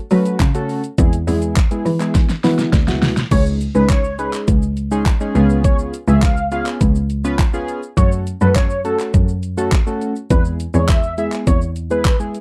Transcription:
0.11 cello F#3, synth keys A3 C#4 F#4 B4, open hi-hat, shaker
0.25 closed hi-hat, shaker
0.40 cello C#3, kick, clap, closed hi-hat, shaker
0.54 synth keys A3 C#4 F#4 A4, closed hi-hat, shaker
0.69 open hi-hat, shaker
0.84 closed hi-hat, shaker
0.98 cello E2, synth keys G#3 B3 E4 G#4, kick, closed hi-hat, shaker
1.13 closed hi-hat, shaker
1.27 cello E2, synth keys G#3 B3 E4 G#4, open hi-hat, shaker
1.42 closed hi-hat, shaker
1.57 kick, clap, closed hi-hat, shaker
1.71 synth keys G#3 B3 E4 G#4, closed hi-hat, shaker
1.86 cello E3, open hi-hat, shaker
2.00 synth keys G#3 B3 E4 G#4, clap, closed hi-hat, shaker
2.15 kick, snare, closed hi-hat, shaker
2.29 snare, closed hi-hat, shaker
2.44 cello E3, synth keys G#3 B3 E4 F#4, snare, open hi-hat, shaker
2.59 snare, closed hi-hat, shaker
2.73 cello D2, kick, snare, closed hi-hat, shaker
2.87 synth keys G#3 B3 E4 F#4, snare, closed hi-hat, shaker
3.02 snare, open hi-hat, shaker
3.17 snare, closed hi-hat, shaker
3.31 cello C#2, synth keys G#3 C#4 D#4 G#4, analog synth lead C#5, kick, closed hi-hat, crash, shaker
3.46 shaker
3.61 closed hi-hat, shaker
3.75 cello C#2, synth keys G#3 C#4 D#4 G#4, analog synth lead B4, shaker
3.90 analog synth lead C#5, kick, clap, closed hi-hat, shaker
4.04 shaker
4.18 synth keys G#3 C#4 D#4 G#4, analog synth lead B4, closed hi-hat, shaker
4.33 clap, shaker
4.48 cello C#2, kick, closed hi-hat, shaker
4.63 shaker
4.77 closed hi-hat, shaker
4.91 synth keys G#3 C#4 D#4 G#4, shaker
5.06 kick, clap, closed hi-hat, shaker
5.20 synth keys G#3 C#4 D#4 G#4, shaker
5.35 cello C#2, synth keys B3 C#4 F4 G#4, closed hi-hat, shaker
5.50 shaker
5.64 analog synth lead C#5, kick, closed hi-hat, shaker
5.79 shaker
5.94 closed hi-hat, shaker
6.08 cello C#2, synth keys B3 C#4 F4 G#4, analog synth lead E5, shaker
6.23 analog synth lead F5, kick, clap, closed hi-hat, shaker
6.37 shaker
6.51 synth keys B3 C#4 F4 G#4, analog synth lead F5, closed hi-hat, shaker
6.66 clap, shaker
6.81 cello C#2, kick, closed hi-hat, shaker
6.95 shaker
7.10 closed hi-hat, shaker
7.24 synth keys B3 C#4 F4 B4, shaker
7.39 kick, clap, closed hi-hat, shaker
7.53 synth keys B3 C#4 F4 G#4, shaker
7.68 closed hi-hat, shaker
7.83 shaker
7.97 cello F#2, synth keys A3 C#4 F#4 A4, analog synth lead C#5, kick, closed hi-hat, shaker
8.12 shaker
8.27 closed hi-hat, shaker
8.41 cello F#2, synth keys A3 C#4 F#4 A4, analog synth lead B4, shaker
8.56 analog synth lead C#5, kick, clap, closed hi-hat, shaker
8.70 shaker
8.85 synth keys A3 C#4 F#4 A4, analog synth lead A4, closed hi-hat, shaker
8.99 clap, shaker
9.14 cello F#2, kick, closed hi-hat, shaker
9.28 shaker
9.43 closed hi-hat, shaker
9.57 synth keys A3 C#4 F#4 A4, shaker
9.72 kick, clap, closed hi-hat, shaker
9.87 synth keys A3 C#4 F#4 A4, shaker
10.01 closed hi-hat, shaker
10.16 shaker
10.30 cello E2, synth keys G#3 B3 E4 G#4, analog synth lead B4, kick, closed hi-hat, shaker
10.45 shaker
10.60 closed hi-hat, shaker
10.74 cello E2, synth keys G#3 B3 E4 G#4, analog synth lead C#5, shaker
10.89 analog synth lead E5, kick, clap, closed hi-hat, shaker
11.03 shaker
11.18 synth keys G#3 B3 E4 G#4, analog synth lead E5, closed hi-hat, shaker
11.32 clap, shaker
11.47 cello E2, analog synth lead C#5, kick, closed hi-hat, shaker
11.62 shaker
11.76 closed hi-hat, shaker
11.90 synth keys G#3 B3 E4 G#4, analog synth lead B4, shaker
12.05 kick, clap, closed hi-hat, shaker
12.20 synth keys G#3 B3 E4 G#4, shaker
12.34 closed hi-hat, shaker

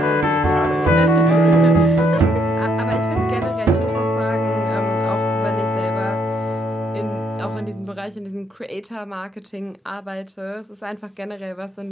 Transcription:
Already playing: lute D3 A3 D4 F#4, cello D3, bassoon F#4
0.02 cornet B4
0.23 cornet A4, frame drum
0.44 bassoon F#4, cornet A4, frame drum
0.65 frame drum
0.82 lute E3 A3 D4 E4, cornet B4
0.86 cello E3, bassoon D4, frame drum
1.08 cornet F#4
1.26 lute B3 D4 E4, cornet G#4
1.31 bassoon D4
1.53 frame drum
1.74 bassoon D4, cornet G#4, frame drum
1.98 cornet B4, frame drum
2.16 cello A2, lute A2 A3 C#4 E4, cornet A4
2.20 bassoon C#4, frame drum
2.67 bassoon E4
2.92 frame drum
3.16 bassoon F#4, frame drum
3.42 bassoon E4, frame drum
3.67 lute A2, cello A2, bassoon C#4, cornet A4, frame drum
3.74 lute A3
3.81 lute C#4
3.88 lute E4
3.95 lute C#5

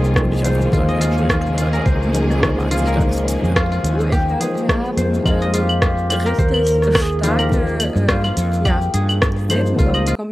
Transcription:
Already playing: fretless electric bass C2, string section D#3 A#3 C#4 F4 G#4, felt piano F3 A#3 D#4 G#4 C5, guzheng F4 G#4 A#4
0.05 cabasa
0.15 felt piano F3 G#3 A#3 D#4 C5, kick, cross-stick, cabasa
0.33 cabasa
0.45 guzheng C5, closed hi-hat, cabasa
0.61 cabasa
0.71 fretless electric bass D#2, string section D#3 G#3 A#3 C#4 G#4, felt piano F3 A#3 D#4 G#4, guzheng F4, kick, cabasa
0.75 felt piano C5
0.88 guzheng D#5, cabasa
1.01 guzheng F4, closed hi-hat, cabasa
1.18 cabasa
1.29 guzheng F4, kick, cross-stick, cabasa
1.46 cabasa
1.58 guzheng F4, closed hi-hat, cabasa
1.73 guzheng A#4, cabasa
1.86 fretless electric bass C#2, guzheng C5, kick, cabasa
2.03 cabasa
2.13 felt piano F3 A#3 D#4 G#4 C5, closed hi-hat, cabasa
2.30 cross-stick, cabasa
2.41 felt piano F3 A#3 D#4 G#4 C5, kick, cross-stick, cabasa
2.59 cabasa
2.71 guzheng F4, closed hi-hat, cabasa
2.87 guzheng A#4, cabasa
2.97 felt piano F3 A#3 D#4 G#4, kick, cabasa
3.01 felt piano C5
3.16 cabasa
3.28 closed hi-hat, cabasa
3.43 fretless electric bass F2, cabasa
3.56 guzheng F4, kick, cross-stick, cabasa
3.72 guzheng F4, cabasa
3.84 fretless electric bass D#2, closed hi-hat, cabasa
4.00 cabasa
4.12 guzheng G4, kick, cabasa
4.29 cabasa
4.40 felt piano F3 A#3 D#4 G#4 C5, guzheng G#4, closed hi-hat, cabasa
4.57 cabasa
4.68 felt piano F3 G#3 A#3 D#4 C5, kick, cross-stick, cabasa
4.85 cabasa
4.97 fretless electric bass F2, guzheng C5, closed hi-hat, cabasa
5.14 cabasa
5.23 fretless electric bass F2, felt piano F3 G#3 A#3 D#4 C5, guzheng F4, kick, cabasa, claves
5.42 guzheng D#5, cabasa
5.54 guzheng F4, native american-style wooden flute G4, closed hi-hat, cabasa
5.69 cabasa, claves
5.82 guzheng F4, kick, cross-stick, cabasa
5.98 cabasa
6.10 guzheng F4, closed hi-hat, cabasa, claves
6.26 guzheng A#4, cabasa
6.39 fretless electric bass D#2, native american-style wooden flute A#4, guzheng C5, kick, cabasa
6.54 cabasa, claves
6.67 closed hi-hat, cabasa
6.83 cross-stick, cabasa
6.95 native american-style wooden flute A#4, kick, cross-stick, cabasa, claves
7.01 native american-style wooden flute G#4
7.12 cabasa
7.23 felt piano F3 A#3 D#4 G#4 C5, guzheng F4, native american-style wooden flute G4, closed hi-hat, cabasa
7.39 guzheng A#4, cabasa, claves
7.50 felt piano F3 A#3 D#4 G#4, kick, cabasa
7.54 felt piano C5
7.68 cabasa
7.80 closed hi-hat, cabasa, claves
7.96 fretless electric bass G2, cabasa
8.09 guzheng F4, kick, cross-stick, cabasa
8.24 guzheng F4, cabasa, claves
8.37 fretless electric bass F2, closed hi-hat, cabasa
8.53 cabasa
8.65 guzheng G4, kick, cabasa, claves
8.81 cabasa
8.94 fretless electric bass G2, guzheng G#4, closed hi-hat, cabasa
9.09 cabasa, claves
9.22 kick, cross-stick, cabasa
9.38 cabasa
9.49 felt piano F3 A#3 D#4 G#4 C5, guzheng C5, closed hi-hat, cabasa, claves
9.66 cabasa
9.76 fretless electric bass C#2, felt piano F3 A#3 D#4 G#4, guzheng F4, kick, cabasa
9.80 felt piano C5
9.94 guzheng D#5, cabasa, claves
10.07 guzheng F4, closed hi-hat, cabasa

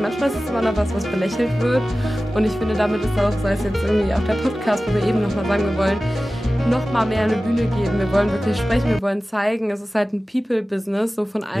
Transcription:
Already playing: upright bass D#2
0.05 upright piano F#3 F#4 F#5, tenor saxophone F4, high conga, maracas
0.19 tenor saxophone F#4, cowbell, high conga, short guiro, maracas
0.29 tenor saxophone G#4, cowbell, short guiro, maracas
0.34 upright bass D#2, upright piano D#4 D#5 D#6
0.39 tenor saxophone D#4
0.47 upright piano F#3 F#4 F#5, tenor saxophone C#4, cowbell, high conga, low conga, long guiro, maracas
0.61 upright piano D#4 D#5 D#6, tenor saxophone F#4, high conga, low conga, maracas
0.75 upright bass D#2, cowbell, high conga, short guiro, maracas
0.89 upright piano A#3 A#4 A#5, cowbell, high conga, short guiro, maracas
1.03 upright piano D#3 D#4 D#5, tenor saxophone F4, cowbell, long guiro, maracas
1.18 high conga, maracas
1.32 upright piano A#3 A#4 A#5, tenor saxophone D#4, cowbell, high conga, short guiro, maracas
1.45 upright bass A#1, high conga, short guiro, maracas
1.60 upright piano D#4 D#5 D#6, tenor saxophone F4, cowbell, high conga, long guiro, maracas
1.74 upright piano A#3 A#4 A#5, tenor saxophone F#4, high conga, maracas
1.88 upright bass G#1, cowbell, high conga, short guiro, maracas
2.03 upright piano D#3 D#4 D#5, high conga, short guiro, maracas
2.17 cowbell, high conga, long guiro, maracas
2.31 upright piano F#3 F#4 F#5, high conga, maracas
2.46 tenor saxophone F#4, cowbell, high conga, short guiro, maracas
2.60 upright bass D#2, upright piano D#4 D#5 D#6, cowbell, short guiro, maracas
2.74 upright piano F#3 F#4 F#5, tenor saxophone F4, cowbell, high conga, low conga, long guiro, maracas
2.89 upright piano D#4 D#5 D#6, high conga, maracas
3.02 upright bass G#1, tenor saxophone F#4, cowbell, high conga, short guiro, maracas
3.16 upright piano G#3 G#4 G#5, tenor saxophone G#4, cowbell, high conga, short guiro, maracas
3.31 upright piano D#3 D#4 D#5, cowbell, high conga, long guiro, maracas
3.45 high conga, maracas
3.59 upright piano G#3 G#4 G#5, cowbell, high conga, short guiro, maracas
3.73 upright bass D#2, tenor saxophone A#4, high conga, short guiro, maracas
3.87 upright piano D#4 D#5 D#6, tenor saxophone B4, cowbell, high conga, maracas
4.01 upright bass C#2, upright piano G#3 G#4 G#5, tenor saxophone D#4, high conga, maracas
4.16 upright bass D#2, tenor saxophone F#4, cowbell, high conga, short guiro, maracas
4.30 upright piano D#3 D#4 D#5, tenor saxophone A#4, high conga, short guiro, maracas
4.45 tenor saxophone G#4, cowbell, high conga, long guiro, maracas
4.55 upright piano F#3 F#4, tenor saxophone F#4, high conga, maracas
4.59 upright piano F#5
4.65 tenor saxophone G#4
4.73 tenor saxophone A#4, cowbell, high conga, short guiro, maracas
4.87 upright bass A#1, upright piano D#4 D#5 D#6, tenor saxophone G#4, cowbell, short guiro, maracas
5.01 upright piano F#3 F#4 F#5, tenor saxophone F#4, cowbell, high conga, low conga, long guiro, maracas
5.15 tenor saxophone A#3, upright piano D#4 D#5 D#6, high conga, low conga, maracas
5.29 upright bass D#2, tenor saxophone C#4, cowbell, high conga, short guiro, maracas
5.42 upright piano A#3 A#4 A#5, tenor saxophone F4, cowbell, high conga, short guiro, maracas
5.57 upright piano D#3 D#4 D#5, tenor saxophone F#4, cowbell, high conga, long guiro, maracas
5.68 tenor saxophone F4, high conga
5.73 tenor saxophone F#4, maracas
5.86 upright piano A#3 A#4 A#5, tenor saxophone G#4, cowbell, high conga, short guiro, maracas
6.00 upright bass A#1, tenor saxophone D#4, high conga, short guiro, maracas
6.15 tenor saxophone C#4, upright piano D#4 D#5 D#6, cowbell, high conga, maracas
6.29 upright bass A#1, tenor saxophone F3, upright piano A#3 A#4 A#5, high conga, maracas
6.43 upright bass B1, tenor saxophone A#3, cowbell, high conga, short guiro, maracas
6.58 upright piano D#3 D#4 D#5, tenor saxophone C#4, high conga, short guiro, maracas
6.71 tenor saxophone D#4, cowbell, high conga, long guiro, maracas
6.86 upright piano F#3 F#4 F#5, tenor saxophone C#4, high conga, maracas
7.00 tenor saxophone B3, cowbell, high conga, short guiro, maracas
7.14 upright bass F#2, tenor saxophone A3, upright piano D#4 D#5 D#6, cowbell, high conga, short guiro, maracas
7.28 upright piano F#3 F#4 F#5, tenor saxophone A#3, cowbell, high conga, low conga, long guiro, maracas
7.43 upright piano D#4 D#5 D#6, high conga, low conga, maracas
7.57 upright bass B1, cowbell, high conga, short guiro, maracas
7.71 upright piano A#3 A#4 A#5, cowbell, high conga, short guiro, maracas
7.85 upright piano D#3 D#4 D#5, tenor saxophone F#4, cowbell, long guiro, maracas
8.00 high conga, maracas
8.13 upright piano A#3 A#4 A#5, cowbell, high conga, short guiro, maracas
8.28 upright bass F#2, tenor saxophone C#4, high conga, short guiro, maracas
8.42 tenor saxophone B3, upright piano D#4 D#5 D#6, cowbell, high conga, long guiro, maracas
8.56 upright bass B1, upright piano A#3 A#4 A#5, tenor saxophone A#3, high conga, maracas
8.70 upright bass A#1, tenor saxophone C#4, cowbell, high conga, short guiro, maracas
8.84 upright piano D3 D4 D5, tenor saxophone D#4, high conga, short guiro, maracas

